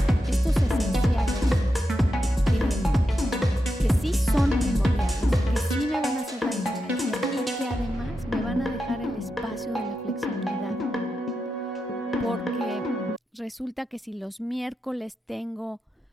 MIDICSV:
0, 0, Header, 1, 6, 480
1, 0, Start_track
1, 0, Tempo, 476190
1, 88, Time_signature, 4, 2, 24, 8
1, 13270, End_track
2, 0, Start_track
2, 0, Title_t, "Analog synth pad"
2, 0, Program_c, 0, 89
2, 0, Note_on_c, 0, 73, 82
2, 7767, Note_on_c, 0, 59, 75
2, 7769, Note_off_c, 0, 73, 0
2, 7919, Note_on_c, 0, 73, 82
2, 8146, Note_on_c, 0, 66, 73
2, 13270, Note_off_c, 0, 59, 0
2, 13270, Note_off_c, 0, 66, 0
2, 13270, Note_off_c, 0, 73, 0
2, 13270, End_track
3, 0, Start_track
3, 0, Title_t, "Synth arpeggio sound"
3, 0, Program_c, 1, 84
3, 87, Note_on_c, 1, 59, 84
3, 149, Note_off_c, 1, 59, 0
3, 711, Note_on_c, 1, 57, 79
3, 752, Note_off_c, 1, 57, 0
3, 952, Note_on_c, 1, 59, 107
3, 993, Note_off_c, 1, 59, 0
3, 1288, Note_on_c, 1, 59, 81
3, 1349, Note_off_c, 1, 59, 0
3, 1912, Note_on_c, 1, 57, 80
3, 1953, Note_off_c, 1, 57, 0
3, 2151, Note_on_c, 1, 59, 96
3, 2192, Note_off_c, 1, 59, 0
3, 2488, Note_on_c, 1, 59, 87
3, 2549, Note_off_c, 1, 59, 0
3, 3111, Note_on_c, 1, 57, 76
3, 3153, Note_off_c, 1, 57, 0
3, 3351, Note_on_c, 1, 59, 99
3, 3392, Note_off_c, 1, 59, 0
3, 3688, Note_on_c, 1, 59, 78
3, 3749, Note_off_c, 1, 59, 0
3, 4311, Note_on_c, 1, 57, 78
3, 4353, Note_off_c, 1, 57, 0
3, 4551, Note_on_c, 1, 59, 103
3, 4592, Note_off_c, 1, 59, 0
3, 4887, Note_on_c, 1, 59, 84
3, 4949, Note_off_c, 1, 59, 0
3, 5511, Note_on_c, 1, 57, 78
3, 5552, Note_off_c, 1, 57, 0
3, 5750, Note_on_c, 1, 59, 107
3, 5792, Note_off_c, 1, 59, 0
3, 6087, Note_on_c, 1, 59, 80
3, 6149, Note_off_c, 1, 59, 0
3, 6710, Note_on_c, 1, 57, 80
3, 6752, Note_off_c, 1, 57, 0
3, 6950, Note_on_c, 1, 59, 100
3, 6992, Note_off_c, 1, 59, 0
3, 7286, Note_on_c, 1, 61, 86
3, 7348, Note_off_c, 1, 61, 0
3, 7430, Note_on_c, 1, 59, 76
3, 7472, Note_off_c, 1, 59, 0
3, 7527, Note_on_c, 1, 59, 103
3, 7620, Note_off_c, 1, 59, 0
3, 7671, Note_on_c, 1, 59, 83
3, 7712, Note_off_c, 1, 59, 0
3, 7768, Note_on_c, 1, 59, 83
3, 7829, Note_off_c, 1, 59, 0
3, 8390, Note_on_c, 1, 57, 74
3, 8432, Note_off_c, 1, 57, 0
3, 8630, Note_on_c, 1, 59, 95
3, 8672, Note_off_c, 1, 59, 0
3, 8966, Note_on_c, 1, 59, 70
3, 9028, Note_off_c, 1, 59, 0
3, 9590, Note_on_c, 1, 57, 73
3, 9632, Note_off_c, 1, 57, 0
3, 9830, Note_on_c, 1, 59, 94
3, 9872, Note_off_c, 1, 59, 0
3, 10166, Note_on_c, 1, 59, 80
3, 10228, Note_off_c, 1, 59, 0
3, 10789, Note_on_c, 1, 57, 73
3, 10832, Note_off_c, 1, 57, 0
3, 11029, Note_on_c, 1, 59, 96
3, 11072, Note_off_c, 1, 59, 0
3, 11366, Note_on_c, 1, 59, 75
3, 11428, Note_off_c, 1, 59, 0
3, 11989, Note_on_c, 1, 57, 72
3, 12032, Note_off_c, 1, 57, 0
3, 12230, Note_on_c, 1, 59, 96
3, 12272, Note_off_c, 1, 59, 0
3, 12566, Note_on_c, 1, 59, 77
3, 12629, Note_off_c, 1, 59, 0
3, 13190, Note_on_c, 1, 57, 72
3, 13232, Note_off_c, 1, 57, 0
3, 13270, End_track
4, 0, Start_track
4, 0, Title_t, "FM bass"
4, 0, Program_c, 2, 39
4, 88, Note_on_c, 2, 35, 97
4, 297, Note_off_c, 2, 35, 0
4, 327, Note_on_c, 2, 35, 108
4, 448, Note_off_c, 2, 35, 0
4, 471, Note_on_c, 2, 30, 89
4, 915, Note_off_c, 2, 30, 0
4, 951, Note_on_c, 2, 30, 87
4, 1395, Note_off_c, 2, 30, 0
4, 1431, Note_on_c, 2, 35, 95
4, 1768, Note_on_c, 2, 40, 82
4, 1783, Note_off_c, 2, 35, 0
4, 1977, Note_off_c, 2, 40, 0
4, 2008, Note_on_c, 2, 35, 100
4, 2217, Note_off_c, 2, 35, 0
4, 2249, Note_on_c, 2, 35, 99
4, 2369, Note_off_c, 2, 35, 0
4, 2393, Note_on_c, 2, 30, 94
4, 2836, Note_off_c, 2, 30, 0
4, 2872, Note_on_c, 2, 30, 90
4, 3315, Note_off_c, 2, 30, 0
4, 3831, Note_on_c, 2, 30, 88
4, 3912, Note_off_c, 2, 30, 0
4, 3927, Note_on_c, 2, 35, 101
4, 4137, Note_off_c, 2, 35, 0
4, 4167, Note_on_c, 2, 35, 102
4, 4288, Note_off_c, 2, 35, 0
4, 4311, Note_on_c, 2, 30, 90
4, 4755, Note_off_c, 2, 30, 0
4, 4791, Note_on_c, 2, 30, 85
4, 5235, Note_off_c, 2, 30, 0
4, 5271, Note_on_c, 2, 35, 90
4, 5608, Note_on_c, 2, 40, 85
4, 5623, Note_off_c, 2, 35, 0
4, 5817, Note_off_c, 2, 40, 0
4, 13270, End_track
5, 0, Start_track
5, 0, Title_t, "Impact"
5, 0, Program_c, 3, 103
5, 7767, Note_on_c, 3, 60, 71
5, 9688, Note_off_c, 3, 60, 0
5, 13270, End_track
6, 0, Start_track
6, 0, Title_t, "Drums"
6, 87, Note_on_c, 9, 36, 119
6, 90, Note_on_c, 9, 82, 89
6, 188, Note_off_c, 9, 36, 0
6, 191, Note_off_c, 9, 82, 0
6, 233, Note_on_c, 9, 38, 59
6, 319, Note_on_c, 9, 82, 70
6, 328, Note_off_c, 9, 82, 0
6, 328, Note_on_c, 9, 46, 97
6, 328, Note_on_c, 9, 82, 32
6, 334, Note_off_c, 9, 38, 0
6, 429, Note_off_c, 9, 46, 0
6, 429, Note_off_c, 9, 82, 0
6, 472, Note_on_c, 9, 82, 41
6, 478, Note_on_c, 9, 38, 52
6, 562, Note_off_c, 9, 82, 0
6, 562, Note_on_c, 9, 82, 98
6, 565, Note_off_c, 9, 38, 0
6, 565, Note_on_c, 9, 38, 127
6, 568, Note_on_c, 9, 36, 105
6, 663, Note_off_c, 9, 82, 0
6, 666, Note_off_c, 9, 38, 0
6, 668, Note_off_c, 9, 36, 0
6, 712, Note_on_c, 9, 37, 64
6, 712, Note_on_c, 9, 48, 82
6, 807, Note_on_c, 9, 46, 90
6, 813, Note_off_c, 9, 37, 0
6, 813, Note_off_c, 9, 48, 0
6, 813, Note_on_c, 9, 82, 66
6, 908, Note_off_c, 9, 46, 0
6, 914, Note_off_c, 9, 82, 0
6, 952, Note_on_c, 9, 82, 48
6, 1044, Note_off_c, 9, 82, 0
6, 1044, Note_on_c, 9, 82, 86
6, 1048, Note_on_c, 9, 36, 115
6, 1049, Note_on_c, 9, 37, 59
6, 1144, Note_off_c, 9, 82, 0
6, 1148, Note_off_c, 9, 36, 0
6, 1149, Note_off_c, 9, 37, 0
6, 1189, Note_on_c, 9, 38, 52
6, 1192, Note_on_c, 9, 56, 92
6, 1284, Note_on_c, 9, 82, 74
6, 1289, Note_off_c, 9, 82, 0
6, 1289, Note_on_c, 9, 46, 87
6, 1289, Note_on_c, 9, 82, 29
6, 1290, Note_off_c, 9, 38, 0
6, 1290, Note_on_c, 9, 38, 96
6, 1293, Note_off_c, 9, 56, 0
6, 1356, Note_off_c, 9, 38, 0
6, 1356, Note_on_c, 9, 38, 83
6, 1359, Note_off_c, 9, 82, 0
6, 1359, Note_on_c, 9, 82, 70
6, 1389, Note_off_c, 9, 46, 0
6, 1429, Note_off_c, 9, 82, 0
6, 1429, Note_on_c, 9, 82, 74
6, 1430, Note_off_c, 9, 38, 0
6, 1430, Note_on_c, 9, 38, 95
6, 1432, Note_on_c, 9, 46, 35
6, 1432, Note_on_c, 9, 48, 56
6, 1479, Note_off_c, 9, 38, 0
6, 1479, Note_off_c, 9, 82, 0
6, 1479, Note_on_c, 9, 38, 85
6, 1479, Note_on_c, 9, 82, 65
6, 1525, Note_off_c, 9, 38, 0
6, 1525, Note_on_c, 9, 38, 116
6, 1528, Note_on_c, 9, 36, 111
6, 1528, Note_on_c, 9, 37, 105
6, 1529, Note_off_c, 9, 82, 0
6, 1529, Note_on_c, 9, 82, 90
6, 1533, Note_off_c, 9, 46, 0
6, 1533, Note_off_c, 9, 48, 0
6, 1625, Note_off_c, 9, 38, 0
6, 1628, Note_off_c, 9, 36, 0
6, 1629, Note_off_c, 9, 37, 0
6, 1630, Note_off_c, 9, 82, 0
6, 1766, Note_on_c, 9, 82, 70
6, 1768, Note_off_c, 9, 82, 0
6, 1768, Note_on_c, 9, 37, 65
6, 1768, Note_on_c, 9, 46, 96
6, 1768, Note_on_c, 9, 82, 41
6, 1869, Note_off_c, 9, 37, 0
6, 1869, Note_off_c, 9, 46, 0
6, 1869, Note_off_c, 9, 82, 0
6, 1913, Note_on_c, 9, 82, 41
6, 1914, Note_on_c, 9, 42, 43
6, 2008, Note_on_c, 9, 36, 111
6, 2009, Note_off_c, 9, 82, 0
6, 2009, Note_on_c, 9, 82, 86
6, 2015, Note_off_c, 9, 42, 0
6, 2108, Note_off_c, 9, 36, 0
6, 2110, Note_off_c, 9, 82, 0
6, 2152, Note_on_c, 9, 56, 93
6, 2246, Note_on_c, 9, 82, 61
6, 2248, Note_off_c, 9, 82, 0
6, 2248, Note_on_c, 9, 46, 92
6, 2248, Note_on_c, 9, 82, 31
6, 2252, Note_off_c, 9, 56, 0
6, 2349, Note_off_c, 9, 46, 0
6, 2349, Note_off_c, 9, 82, 0
6, 2392, Note_on_c, 9, 82, 42
6, 2481, Note_on_c, 9, 38, 126
6, 2482, Note_off_c, 9, 82, 0
6, 2482, Note_on_c, 9, 82, 89
6, 2488, Note_on_c, 9, 36, 106
6, 2582, Note_off_c, 9, 38, 0
6, 2583, Note_off_c, 9, 82, 0
6, 2588, Note_off_c, 9, 36, 0
6, 2631, Note_on_c, 9, 37, 66
6, 2631, Note_on_c, 9, 48, 78
6, 2729, Note_on_c, 9, 46, 95
6, 2729, Note_on_c, 9, 82, 30
6, 2730, Note_off_c, 9, 82, 0
6, 2730, Note_on_c, 9, 82, 72
6, 2732, Note_off_c, 9, 37, 0
6, 2732, Note_off_c, 9, 48, 0
6, 2830, Note_off_c, 9, 46, 0
6, 2830, Note_off_c, 9, 82, 0
6, 2872, Note_on_c, 9, 56, 94
6, 2872, Note_on_c, 9, 82, 50
6, 2968, Note_on_c, 9, 36, 115
6, 2969, Note_off_c, 9, 82, 0
6, 2969, Note_on_c, 9, 82, 93
6, 2972, Note_off_c, 9, 56, 0
6, 3068, Note_off_c, 9, 36, 0
6, 3070, Note_off_c, 9, 82, 0
6, 3116, Note_on_c, 9, 38, 49
6, 3208, Note_on_c, 9, 46, 84
6, 3208, Note_on_c, 9, 48, 55
6, 3208, Note_on_c, 9, 82, 30
6, 3211, Note_off_c, 9, 82, 0
6, 3211, Note_on_c, 9, 82, 78
6, 3217, Note_off_c, 9, 38, 0
6, 3309, Note_off_c, 9, 46, 0
6, 3309, Note_off_c, 9, 48, 0
6, 3312, Note_off_c, 9, 82, 0
6, 3352, Note_on_c, 9, 37, 62
6, 3353, Note_on_c, 9, 46, 34
6, 3353, Note_on_c, 9, 82, 50
6, 3446, Note_off_c, 9, 82, 0
6, 3446, Note_on_c, 9, 38, 109
6, 3446, Note_on_c, 9, 82, 81
6, 3447, Note_on_c, 9, 36, 103
6, 3449, Note_off_c, 9, 37, 0
6, 3449, Note_on_c, 9, 37, 104
6, 3454, Note_off_c, 9, 46, 0
6, 3547, Note_off_c, 9, 38, 0
6, 3547, Note_off_c, 9, 82, 0
6, 3548, Note_off_c, 9, 36, 0
6, 3549, Note_off_c, 9, 37, 0
6, 3593, Note_on_c, 9, 82, 31
6, 3689, Note_on_c, 9, 46, 92
6, 3690, Note_off_c, 9, 82, 0
6, 3690, Note_on_c, 9, 82, 66
6, 3790, Note_off_c, 9, 46, 0
6, 3791, Note_off_c, 9, 82, 0
6, 3831, Note_on_c, 9, 42, 42
6, 3833, Note_on_c, 9, 82, 42
6, 3927, Note_on_c, 9, 36, 112
6, 3932, Note_off_c, 9, 42, 0
6, 3932, Note_off_c, 9, 82, 0
6, 3932, Note_on_c, 9, 82, 88
6, 4028, Note_off_c, 9, 36, 0
6, 4033, Note_off_c, 9, 82, 0
6, 4074, Note_on_c, 9, 38, 50
6, 4169, Note_on_c, 9, 46, 93
6, 4169, Note_on_c, 9, 82, 33
6, 4170, Note_off_c, 9, 82, 0
6, 4170, Note_on_c, 9, 82, 69
6, 4175, Note_off_c, 9, 38, 0
6, 4270, Note_off_c, 9, 46, 0
6, 4271, Note_off_c, 9, 82, 0
6, 4313, Note_on_c, 9, 82, 46
6, 4316, Note_on_c, 9, 38, 48
6, 4407, Note_on_c, 9, 36, 104
6, 4408, Note_off_c, 9, 38, 0
6, 4408, Note_off_c, 9, 82, 0
6, 4408, Note_on_c, 9, 38, 120
6, 4408, Note_on_c, 9, 82, 92
6, 4508, Note_off_c, 9, 36, 0
6, 4509, Note_off_c, 9, 38, 0
6, 4509, Note_off_c, 9, 82, 0
6, 4552, Note_on_c, 9, 37, 68
6, 4552, Note_on_c, 9, 48, 73
6, 4644, Note_on_c, 9, 82, 75
6, 4649, Note_on_c, 9, 46, 91
6, 4652, Note_off_c, 9, 37, 0
6, 4652, Note_off_c, 9, 48, 0
6, 4745, Note_off_c, 9, 82, 0
6, 4749, Note_off_c, 9, 46, 0
6, 4792, Note_on_c, 9, 82, 53
6, 4887, Note_off_c, 9, 82, 0
6, 4887, Note_on_c, 9, 36, 117
6, 4887, Note_on_c, 9, 37, 62
6, 4887, Note_on_c, 9, 82, 84
6, 4988, Note_off_c, 9, 36, 0
6, 4988, Note_off_c, 9, 37, 0
6, 4988, Note_off_c, 9, 82, 0
6, 5031, Note_on_c, 9, 56, 93
6, 5034, Note_on_c, 9, 38, 55
6, 5128, Note_on_c, 9, 46, 88
6, 5128, Note_on_c, 9, 82, 75
6, 5132, Note_off_c, 9, 38, 0
6, 5132, Note_off_c, 9, 56, 0
6, 5132, Note_on_c, 9, 38, 94
6, 5229, Note_off_c, 9, 46, 0
6, 5229, Note_off_c, 9, 82, 0
6, 5233, Note_off_c, 9, 38, 0
6, 5270, Note_on_c, 9, 48, 53
6, 5271, Note_on_c, 9, 46, 36
6, 5367, Note_on_c, 9, 36, 106
6, 5367, Note_on_c, 9, 82, 91
6, 5368, Note_on_c, 9, 37, 108
6, 5370, Note_on_c, 9, 38, 115
6, 5371, Note_off_c, 9, 48, 0
6, 5372, Note_off_c, 9, 46, 0
6, 5468, Note_off_c, 9, 36, 0
6, 5468, Note_off_c, 9, 82, 0
6, 5469, Note_off_c, 9, 37, 0
6, 5471, Note_off_c, 9, 38, 0
6, 5599, Note_on_c, 9, 82, 66
6, 5607, Note_on_c, 9, 37, 68
6, 5608, Note_off_c, 9, 82, 0
6, 5608, Note_on_c, 9, 46, 93
6, 5608, Note_on_c, 9, 82, 44
6, 5708, Note_off_c, 9, 37, 0
6, 5709, Note_off_c, 9, 46, 0
6, 5709, Note_off_c, 9, 82, 0
6, 5747, Note_on_c, 9, 42, 46
6, 5752, Note_on_c, 9, 82, 42
6, 5847, Note_off_c, 9, 42, 0
6, 5849, Note_off_c, 9, 82, 0
6, 5849, Note_on_c, 9, 82, 86
6, 5950, Note_off_c, 9, 82, 0
6, 5991, Note_on_c, 9, 56, 98
6, 6087, Note_off_c, 9, 56, 0
6, 6087, Note_on_c, 9, 56, 86
6, 6089, Note_on_c, 9, 46, 93
6, 6089, Note_on_c, 9, 82, 34
6, 6090, Note_off_c, 9, 82, 0
6, 6090, Note_on_c, 9, 82, 64
6, 6188, Note_off_c, 9, 56, 0
6, 6190, Note_off_c, 9, 46, 0
6, 6191, Note_off_c, 9, 82, 0
6, 6232, Note_on_c, 9, 82, 46
6, 6325, Note_on_c, 9, 38, 112
6, 6326, Note_off_c, 9, 82, 0
6, 6326, Note_on_c, 9, 82, 87
6, 6329, Note_on_c, 9, 46, 38
6, 6426, Note_off_c, 9, 38, 0
6, 6427, Note_off_c, 9, 82, 0
6, 6430, Note_off_c, 9, 46, 0
6, 6470, Note_on_c, 9, 37, 69
6, 6470, Note_on_c, 9, 48, 76
6, 6565, Note_on_c, 9, 82, 70
6, 6569, Note_off_c, 9, 82, 0
6, 6569, Note_on_c, 9, 46, 93
6, 6569, Note_on_c, 9, 82, 31
6, 6571, Note_off_c, 9, 37, 0
6, 6571, Note_off_c, 9, 48, 0
6, 6670, Note_off_c, 9, 46, 0
6, 6670, Note_off_c, 9, 82, 0
6, 6710, Note_on_c, 9, 56, 96
6, 6713, Note_on_c, 9, 82, 55
6, 6804, Note_off_c, 9, 82, 0
6, 6804, Note_on_c, 9, 82, 85
6, 6811, Note_off_c, 9, 56, 0
6, 6905, Note_off_c, 9, 82, 0
6, 6948, Note_on_c, 9, 38, 46
6, 7047, Note_on_c, 9, 48, 55
6, 7049, Note_off_c, 9, 38, 0
6, 7049, Note_on_c, 9, 46, 89
6, 7049, Note_on_c, 9, 82, 34
6, 7053, Note_off_c, 9, 82, 0
6, 7053, Note_on_c, 9, 82, 85
6, 7148, Note_off_c, 9, 48, 0
6, 7150, Note_off_c, 9, 46, 0
6, 7153, Note_off_c, 9, 82, 0
6, 7191, Note_on_c, 9, 37, 65
6, 7193, Note_on_c, 9, 46, 35
6, 7193, Note_on_c, 9, 82, 52
6, 7195, Note_on_c, 9, 38, 47
6, 7282, Note_off_c, 9, 82, 0
6, 7282, Note_on_c, 9, 82, 79
6, 7286, Note_off_c, 9, 38, 0
6, 7286, Note_on_c, 9, 38, 117
6, 7288, Note_off_c, 9, 37, 0
6, 7288, Note_on_c, 9, 37, 114
6, 7294, Note_off_c, 9, 46, 0
6, 7383, Note_off_c, 9, 82, 0
6, 7386, Note_off_c, 9, 38, 0
6, 7389, Note_off_c, 9, 37, 0
6, 7432, Note_on_c, 9, 82, 35
6, 7529, Note_on_c, 9, 46, 92
6, 7533, Note_off_c, 9, 82, 0
6, 7533, Note_on_c, 9, 82, 71
6, 7630, Note_off_c, 9, 46, 0
6, 7634, Note_off_c, 9, 82, 0
6, 7669, Note_on_c, 9, 42, 43
6, 7672, Note_on_c, 9, 82, 44
6, 7770, Note_off_c, 9, 42, 0
6, 7773, Note_off_c, 9, 82, 0
6, 8009, Note_on_c, 9, 46, 85
6, 8110, Note_off_c, 9, 46, 0
6, 8392, Note_on_c, 9, 37, 63
6, 8392, Note_on_c, 9, 48, 77
6, 8488, Note_on_c, 9, 46, 89
6, 8492, Note_off_c, 9, 37, 0
6, 8492, Note_off_c, 9, 48, 0
6, 8588, Note_off_c, 9, 46, 0
6, 8727, Note_on_c, 9, 37, 60
6, 8828, Note_off_c, 9, 37, 0
6, 8870, Note_on_c, 9, 56, 90
6, 8968, Note_on_c, 9, 46, 79
6, 8971, Note_off_c, 9, 56, 0
6, 9069, Note_off_c, 9, 46, 0
6, 9111, Note_on_c, 9, 48, 53
6, 9112, Note_on_c, 9, 46, 33
6, 9211, Note_off_c, 9, 48, 0
6, 9212, Note_off_c, 9, 46, 0
6, 9447, Note_on_c, 9, 37, 64
6, 9448, Note_on_c, 9, 46, 88
6, 9548, Note_off_c, 9, 37, 0
6, 9549, Note_off_c, 9, 46, 0
6, 9831, Note_on_c, 9, 56, 96
6, 9928, Note_on_c, 9, 46, 86
6, 9932, Note_off_c, 9, 56, 0
6, 10029, Note_off_c, 9, 46, 0
6, 10168, Note_on_c, 9, 46, 38
6, 10269, Note_off_c, 9, 46, 0
6, 10311, Note_on_c, 9, 37, 65
6, 10311, Note_on_c, 9, 48, 76
6, 10407, Note_on_c, 9, 46, 90
6, 10412, Note_off_c, 9, 37, 0
6, 10412, Note_off_c, 9, 48, 0
6, 10508, Note_off_c, 9, 46, 0
6, 10551, Note_on_c, 9, 56, 96
6, 10652, Note_off_c, 9, 56, 0
6, 10887, Note_on_c, 9, 46, 83
6, 10887, Note_on_c, 9, 48, 55
6, 10987, Note_off_c, 9, 46, 0
6, 10988, Note_off_c, 9, 48, 0
6, 11030, Note_on_c, 9, 37, 61
6, 11031, Note_on_c, 9, 46, 35
6, 11131, Note_off_c, 9, 37, 0
6, 11132, Note_off_c, 9, 46, 0
6, 11367, Note_on_c, 9, 46, 89
6, 11468, Note_off_c, 9, 46, 0
6, 11847, Note_on_c, 9, 46, 94
6, 11947, Note_off_c, 9, 46, 0
6, 12230, Note_on_c, 9, 37, 60
6, 12230, Note_on_c, 9, 48, 77
6, 12327, Note_on_c, 9, 46, 94
6, 12331, Note_off_c, 9, 37, 0
6, 12331, Note_off_c, 9, 48, 0
6, 12428, Note_off_c, 9, 46, 0
6, 12567, Note_on_c, 9, 37, 58
6, 12668, Note_off_c, 9, 37, 0
6, 12710, Note_on_c, 9, 56, 84
6, 12808, Note_on_c, 9, 46, 89
6, 12811, Note_off_c, 9, 56, 0
6, 12908, Note_off_c, 9, 46, 0
6, 12951, Note_on_c, 9, 46, 35
6, 12951, Note_on_c, 9, 48, 56
6, 13052, Note_off_c, 9, 46, 0
6, 13052, Note_off_c, 9, 48, 0
6, 13270, End_track
0, 0, End_of_file